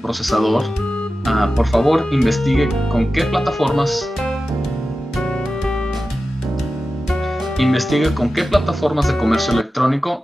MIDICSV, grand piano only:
0, 0, Header, 1, 2, 480
1, 0, Start_track
1, 0, Tempo, 486224
1, 1714, Time_signature, 4, 2, 24, 8
1, 9486, End_track
2, 0, Start_track
2, 0, Title_t, "Grand piano"
2, 0, Program_c, 0, 0
2, 1221, Note_on_c, 0, 53, 65
2, 1229, Note_on_c, 0, 56, 64
2, 1232, Note_on_c, 0, 60, 58
2, 1235, Note_on_c, 0, 63, 64
2, 1243, Note_on_c, 0, 67, 75
2, 1512, Note_off_c, 0, 53, 0
2, 1516, Note_off_c, 0, 56, 0
2, 1518, Note_off_c, 0, 60, 0
2, 1519, Note_off_c, 0, 63, 0
2, 1523, Note_off_c, 0, 67, 0
2, 2498, Note_on_c, 0, 51, 65
2, 2506, Note_on_c, 0, 56, 62
2, 2509, Note_on_c, 0, 58, 64
2, 2510, Note_on_c, 0, 60, 65
2, 2511, Note_on_c, 0, 66, 80
2, 3115, Note_off_c, 0, 51, 0
2, 3119, Note_off_c, 0, 56, 0
2, 3120, Note_off_c, 0, 58, 0
2, 3121, Note_off_c, 0, 60, 0
2, 3121, Note_off_c, 0, 66, 0
2, 4427, Note_on_c, 0, 50, 74
2, 4429, Note_on_c, 0, 55, 64
2, 4429, Note_on_c, 0, 58, 71
2, 4438, Note_on_c, 0, 60, 62
2, 4440, Note_on_c, 0, 65, 77
2, 5038, Note_off_c, 0, 50, 0
2, 5039, Note_off_c, 0, 55, 0
2, 5039, Note_off_c, 0, 58, 0
2, 5044, Note_off_c, 0, 60, 0
2, 5045, Note_off_c, 0, 65, 0
2, 5075, Note_on_c, 0, 50, 65
2, 5077, Note_on_c, 0, 55, 59
2, 5081, Note_on_c, 0, 58, 56
2, 5085, Note_on_c, 0, 60, 54
2, 5089, Note_on_c, 0, 67, 72
2, 5357, Note_off_c, 0, 50, 0
2, 5358, Note_off_c, 0, 55, 0
2, 5360, Note_off_c, 0, 58, 0
2, 5363, Note_off_c, 0, 60, 0
2, 5364, Note_off_c, 0, 67, 0
2, 6341, Note_on_c, 0, 62, 66
2, 6344, Note_on_c, 0, 54, 63
2, 6349, Note_on_c, 0, 57, 64
2, 6349, Note_on_c, 0, 60, 63
2, 6360, Note_on_c, 0, 63, 70
2, 6955, Note_off_c, 0, 62, 0
2, 6956, Note_off_c, 0, 54, 0
2, 6958, Note_off_c, 0, 60, 0
2, 6959, Note_off_c, 0, 57, 0
2, 6964, Note_off_c, 0, 63, 0
2, 7789, Note_on_c, 0, 50, 77
2, 7790, Note_on_c, 0, 53, 71
2, 7799, Note_on_c, 0, 55, 74
2, 7800, Note_on_c, 0, 58, 72
2, 7804, Note_on_c, 0, 65, 89
2, 7935, Note_off_c, 0, 50, 0
2, 7936, Note_off_c, 0, 53, 0
2, 7940, Note_off_c, 0, 55, 0
2, 7940, Note_off_c, 0, 58, 0
2, 7942, Note_off_c, 0, 65, 0
2, 8427, Note_on_c, 0, 50, 67
2, 8430, Note_on_c, 0, 53, 56
2, 8434, Note_on_c, 0, 55, 61
2, 8434, Note_on_c, 0, 58, 64
2, 8441, Note_on_c, 0, 65, 70
2, 8713, Note_off_c, 0, 50, 0
2, 8714, Note_off_c, 0, 53, 0
2, 8716, Note_off_c, 0, 55, 0
2, 8717, Note_off_c, 0, 58, 0
2, 8720, Note_off_c, 0, 65, 0
2, 9388, Note_on_c, 0, 50, 72
2, 9395, Note_on_c, 0, 53, 63
2, 9397, Note_on_c, 0, 57, 64
2, 9402, Note_on_c, 0, 60, 63
2, 9410, Note_on_c, 0, 65, 76
2, 9486, Note_off_c, 0, 50, 0
2, 9486, Note_off_c, 0, 53, 0
2, 9486, Note_off_c, 0, 57, 0
2, 9486, Note_off_c, 0, 60, 0
2, 9486, Note_off_c, 0, 65, 0
2, 9486, End_track
0, 0, End_of_file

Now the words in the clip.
procesador. Ah, por favor, investigue con qué plataformas investigue con qué plataformas de comercio electrónico